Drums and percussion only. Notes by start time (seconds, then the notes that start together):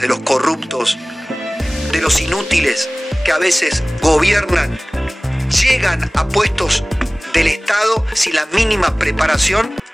1.60 kick, crash, maracas
1.76 maracas
1.90 cross-stick
2.07 kick, maracas
2.21 maracas
2.36 maracas
2.51 maracas
2.67 maracas
2.81 maracas
2.97 maracas
3.12 kick
3.27 cross-stick, maracas
3.41 cross-stick, maracas
3.57 maracas
3.72 kick, cross-stick
3.87 maracas
4.02 kick, maracas
4.18 maracas
4.33 cross-stick
4.49 kick, maracas
4.63 maracas
4.79 maracas
4.94 maracas
5.09 maracas
5.24 maracas
5.40 maracas
5.54 kick
5.70 cross-stick, maracas
5.83 cross-stick, maracas
6.00 maracas
6.15 kick
6.30 maracas
6.45 kick, maracas
6.61 maracas
6.75 cross-stick
6.91 kick, maracas
7.05 maracas
7.21 maracas
7.36 maracas
7.52 maracas
7.66 maracas
7.82 maracas
7.96 kick
8.12 cross-stick, maracas
8.26 cross-stick, maracas
8.42 maracas
8.57 kick, cross-stick
8.72 maracas
8.87 kick, maracas
9.03 maracas
9.17 cross-stick
9.34 kick, maracas
9.48 maracas
9.64 high timbale, maracas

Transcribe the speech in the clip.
de los corruptos, de los inútiles que a veces gobiernan, llegan a puestos del Estado sin la mínima preparación